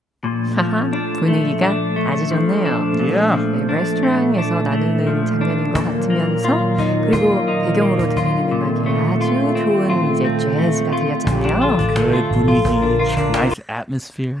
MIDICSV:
0, 0, Header, 1, 6, 480
1, 0, Start_track
1, 0, Key_signature, -2, "major"
1, 0, Tempo, 689655
1, 166, Time_signature, 4, 2, 24, 8
1, 9422, End_track
2, 0, Start_track
2, 0, Title_t, "Soft synth lead"
2, 0, Program_c, 0, 80
2, 7869, Note_on_c, 0, 67, 94
2, 8105, Note_on_c, 0, 69, 98
2, 8116, Note_off_c, 0, 67, 0
2, 8818, Note_on_c, 0, 70, 100
2, 8828, Note_off_c, 0, 69, 0
2, 9052, Note_off_c, 0, 70, 0
2, 9057, Note_on_c, 0, 70, 88
2, 9422, Note_off_c, 0, 70, 0
2, 9422, End_track
3, 0, Start_track
3, 0, Title_t, "Clean electric guitar"
3, 0, Program_c, 1, 27
3, 167, Note_on_c, 1, 46, 61
3, 408, Note_on_c, 1, 53, 51
3, 646, Note_on_c, 1, 62, 49
3, 891, Note_on_c, 1, 57, 44
3, 1121, Note_off_c, 1, 62, 0
3, 1130, Note_on_c, 1, 62, 53
3, 1357, Note_off_c, 1, 57, 0
3, 1366, Note_on_c, 1, 57, 44
3, 1604, Note_off_c, 1, 53, 0
3, 1607, Note_on_c, 1, 53, 52
3, 1838, Note_off_c, 1, 62, 0
3, 1846, Note_on_c, 1, 62, 51
3, 2076, Note_off_c, 1, 46, 0
3, 2085, Note_on_c, 1, 46, 66
3, 2320, Note_off_c, 1, 53, 0
3, 2323, Note_on_c, 1, 53, 52
3, 2559, Note_off_c, 1, 62, 0
3, 2568, Note_on_c, 1, 62, 51
3, 2796, Note_off_c, 1, 57, 0
3, 2804, Note_on_c, 1, 57, 53
3, 3041, Note_off_c, 1, 62, 0
3, 3050, Note_on_c, 1, 62, 54
3, 3279, Note_off_c, 1, 57, 0
3, 3287, Note_on_c, 1, 57, 49
3, 3524, Note_off_c, 1, 53, 0
3, 3526, Note_on_c, 1, 53, 52
3, 3758, Note_off_c, 1, 62, 0
3, 3767, Note_on_c, 1, 62, 52
3, 3999, Note_off_c, 1, 46, 0
3, 4007, Note_on_c, 1, 46, 70
3, 4054, Note_off_c, 1, 57, 0
3, 4054, Note_off_c, 1, 62, 0
3, 4246, Note_on_c, 1, 58, 52
3, 4486, Note_on_c, 1, 65, 51
3, 4724, Note_on_c, 1, 63, 49
3, 4745, Note_off_c, 1, 53, 0
3, 4958, Note_off_c, 1, 65, 0
3, 4961, Note_on_c, 1, 65, 57
3, 5202, Note_off_c, 1, 63, 0
3, 5204, Note_on_c, 1, 63, 50
3, 5432, Note_off_c, 1, 58, 0
3, 5440, Note_on_c, 1, 58, 52
3, 5683, Note_off_c, 1, 65, 0
3, 5686, Note_on_c, 1, 65, 55
3, 5918, Note_off_c, 1, 46, 0
3, 5926, Note_on_c, 1, 46, 72
3, 5971, Note_off_c, 1, 58, 0
3, 6167, Note_on_c, 1, 57, 55
3, 6188, Note_off_c, 1, 63, 0
3, 6406, Note_off_c, 1, 65, 0
3, 6409, Note_on_c, 1, 65, 46
3, 6649, Note_on_c, 1, 60, 50
3, 6884, Note_off_c, 1, 65, 0
3, 6887, Note_on_c, 1, 65, 53
3, 7120, Note_off_c, 1, 60, 0
3, 7128, Note_on_c, 1, 60, 49
3, 7364, Note_off_c, 1, 57, 0
3, 7367, Note_on_c, 1, 57, 48
3, 7601, Note_off_c, 1, 65, 0
3, 7604, Note_on_c, 1, 65, 55
3, 7846, Note_off_c, 1, 46, 0
3, 7895, Note_off_c, 1, 60, 0
3, 7967, Note_on_c, 1, 62, 52
3, 8081, Note_off_c, 1, 65, 0
3, 8084, Note_on_c, 1, 65, 58
3, 8195, Note_off_c, 1, 62, 0
3, 8203, Note_on_c, 1, 62, 51
3, 8321, Note_off_c, 1, 57, 0
3, 8323, Note_on_c, 1, 57, 48
3, 8441, Note_off_c, 1, 65, 0
3, 8444, Note_on_c, 1, 65, 56
3, 8564, Note_off_c, 1, 57, 0
3, 8684, Note_off_c, 1, 65, 0
3, 8687, Note_on_c, 1, 65, 57
3, 8917, Note_off_c, 1, 62, 0
3, 8926, Note_on_c, 1, 62, 47
3, 9042, Note_off_c, 1, 65, 0
3, 9045, Note_on_c, 1, 65, 59
3, 9158, Note_off_c, 1, 62, 0
3, 9166, Note_on_c, 1, 62, 53
3, 9403, Note_off_c, 1, 65, 0
3, 9422, Note_off_c, 1, 62, 0
3, 9422, End_track
4, 0, Start_track
4, 0, Title_t, "Analog synth pad"
4, 0, Program_c, 2, 89
4, 163, Note_on_c, 2, 46, 82
4, 163, Note_on_c, 2, 53, 79
4, 163, Note_on_c, 2, 62, 69
4, 166, Note_on_c, 2, 57, 69
4, 166, Note_on_c, 2, 69, 84
4, 3977, Note_off_c, 2, 53, 0
4, 3977, Note_off_c, 2, 62, 0
4, 3978, Note_off_c, 2, 57, 0
4, 3978, Note_off_c, 2, 69, 0
4, 4006, Note_on_c, 2, 58, 73
4, 4007, Note_on_c, 2, 51, 74
4, 4008, Note_on_c, 2, 54, 71
4, 4008, Note_on_c, 2, 70, 82
4, 4012, Note_on_c, 2, 65, 75
4, 5907, Note_off_c, 2, 54, 0
4, 5907, Note_off_c, 2, 58, 0
4, 5907, Note_off_c, 2, 70, 0
4, 5920, Note_on_c, 2, 60, 73
4, 5920, Note_on_c, 2, 69, 92
4, 5923, Note_on_c, 2, 57, 75
4, 7817, Note_off_c, 2, 46, 0
4, 7819, Note_off_c, 2, 51, 0
4, 7821, Note_off_c, 2, 65, 0
4, 7823, Note_off_c, 2, 69, 0
4, 7824, Note_off_c, 2, 60, 0
4, 7825, Note_off_c, 2, 57, 0
4, 7844, Note_on_c, 2, 65, 92
4, 7847, Note_on_c, 2, 50, 80
4, 7847, Note_on_c, 2, 53, 70
4, 9422, Note_off_c, 2, 50, 0
4, 9422, Note_off_c, 2, 53, 0
4, 9422, Note_off_c, 2, 65, 0
4, 9422, End_track
5, 0, Start_track
5, 0, Title_t, "Fingered electric bass"
5, 0, Program_c, 3, 33
5, 7844, Note_on_c, 3, 34, 100
5, 8187, Note_off_c, 3, 34, 0
5, 8205, Note_on_c, 3, 33, 67
5, 8433, Note_off_c, 3, 33, 0
5, 8567, Note_on_c, 3, 33, 75
5, 8794, Note_off_c, 3, 33, 0
5, 8805, Note_on_c, 3, 34, 111
5, 9422, Note_off_c, 3, 34, 0
5, 9422, End_track
6, 0, Start_track
6, 0, Title_t, "Cajon"
6, 4003, Note_on_c, 9, 36, 97
6, 4073, Note_off_c, 9, 36, 0
6, 4722, Note_on_c, 9, 36, 45
6, 4792, Note_off_c, 9, 36, 0
6, 4964, Note_on_c, 9, 36, 72
6, 5033, Note_off_c, 9, 36, 0
6, 5563, Note_on_c, 9, 36, 46
6, 5633, Note_off_c, 9, 36, 0
6, 5684, Note_on_c, 9, 36, 50
6, 5754, Note_off_c, 9, 36, 0
6, 7844, Note_on_c, 9, 36, 100
6, 7914, Note_off_c, 9, 36, 0
6, 8206, Note_on_c, 9, 36, 53
6, 8276, Note_off_c, 9, 36, 0
6, 8323, Note_on_c, 9, 38, 95
6, 8393, Note_off_c, 9, 38, 0
6, 8805, Note_on_c, 9, 36, 78
6, 8874, Note_off_c, 9, 36, 0
6, 9166, Note_on_c, 9, 36, 61
6, 9235, Note_off_c, 9, 36, 0
6, 9284, Note_on_c, 9, 38, 91
6, 9354, Note_off_c, 9, 38, 0
6, 9422, End_track
0, 0, End_of_file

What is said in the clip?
하하, 분위기가 아주 좋네요. Yeah. 네, 레스토랑에서 나누는 장면인 것 같으면서 그리고 배경으로 들리는 음악이 아주 좋은 이제 재즈가 들렸잖아요. Good 분위기, nice atmosphere.